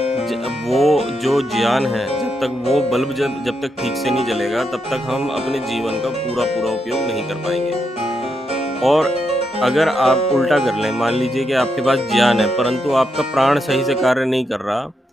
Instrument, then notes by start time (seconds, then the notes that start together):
harpsichord
Already playing: C3 C5
0.17 A#2
0.44 D#3 A#4
0.71 F#3
0.98 A#3 F4
1.24 F#4
1.50 G#3 G#4
1.79 C5
2.07 C#3 C5
2.65 F3 C#5
2.92 D#3
3.21 C#3
3.78 C#3 F4 A#4
4.05 G#4
4.17 F#4
4.31 F3 F4
4.58 F#4
4.84 D#3 G#4
5.10 C#3
5.36 C3 F4 A4
5.62 C#3
5.88 D#3 C5
6.14 C#5
6.28 C5
6.39 F3 A#4
6.66 A4
6.91 C#3 F4 A#4
7.18 D#3
7.43 F3 F4
7.72 F#4
7.96 A#2 G#4
8.22 C3
8.48 C#3 F4 A#4
8.75 D#3
9.01 F3 C#5
9.16 D#5
9.29 C#5
9.41 A#4
9.53 G#3 C5
9.67 G#4
9.80 A#4
9.93 C5
10.04 F#3 C#5
10.30 F3
10.56 D#3 G#4
10.81 C#3 A#4
11.07 D#3 C5
11.58 F3 C#5
11.84 C5
11.97 A#4
12.10 G#3 G#4
12.24 C5
12.37 F#3 A#4
12.64 F3 C5
12.89 D#3
13.14 D#3 D#4 A#4
13.41 F3
13.68 F#3 F4
13.97 F#4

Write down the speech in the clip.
वो जो ज्ञान है, जब तक वो बल्ब जब जब तक ठीक से नहीं जलेगा, तब तक हम अपने जीवन का पूरा पूरा उपयोग नहीं कर पाएँगे। और अगर आप उल्टा कर लें, मान लीजिए कि आपके पास ज्ञान है, परंतु आपका प्राण सही से कार्य नहीं कर रहा